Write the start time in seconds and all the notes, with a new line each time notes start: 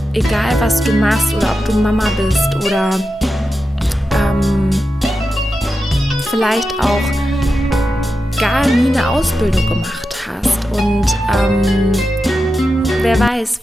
Already playing: C#2 E4 B4 D#5
0.21 kick, snare, closed hi-hat
0.25 E4
0.50 C#2 C#4 E4 B4, kick, closed hi-hat
0.81 closed hi-hat
0.85 C#4
1.11 closed hi-hat
1.16 E4
1.40 G#1, snare, closed hi-hat
1.46 G#4
1.70 closed hi-hat
2.00 G#1, snare, closed hi-hat
2.06 C#5
2.31 C#3, kick, closed hi-hat
2.35 E5
2.61 closed hi-hat
2.65 E5
2.91 closed hi-hat
3.21 C#2, snare, closed hi-hat
3.51 closed hi-hat
3.81 kick, snare, closed hi-hat
4.11 C#2 C#4 E4 C#5, kick, closed hi-hat
4.42 closed hi-hat
4.71 closed hi-hat
5.01 G#1, snare, closed hi-hat
5.05 F#5
5.20 E5
5.31 closed hi-hat
5.36 C#5
5.52 E5
5.61 G#1, snare, closed hi-hat
5.67 C#5
5.82 B4
5.91 C#3, kick, closed hi-hat
5.97 G#4
6.10 B4
6.21 closed hi-hat
6.26 G#4
6.41 G4
6.51 closed hi-hat
6.56 F#4
6.82 C#2, snare, closed hi-hat
6.87 C#4
7.13 closed hi-hat
7.42 kick, snare, closed hi-hat
7.71 A1 G#3 C#4 B4, kick, closed hi-hat
8.03 closed hi-hat
8.32 closed hi-hat
8.38 E5
8.62 E2, snare, closed hi-hat
8.68 B4
8.93 closed hi-hat
8.98 C#5
9.23 E2, snare, closed hi-hat
9.53 A2, kick, closed hi-hat
9.57 C#5
9.84 closed hi-hat
10.13 closed hi-hat
10.43 A1, snare, closed hi-hat
10.73 closed hi-hat
10.79 G#5
11.03 kick, snare, closed hi-hat
11.08 A5
11.33 G#1 D#4 F#4 C5, kick, closed hi-hat
11.38 C5
11.63 closed hi-hat
11.67 G#4
11.93 closed hi-hat
11.98 C5
12.24 D#2, snare, closed hi-hat
12.29 F#4
12.54 closed hi-hat
12.58 C4
12.84 D#2, snare, closed hi-hat
12.89 F#4
13.14 G#2 G#3, kick, closed hi-hat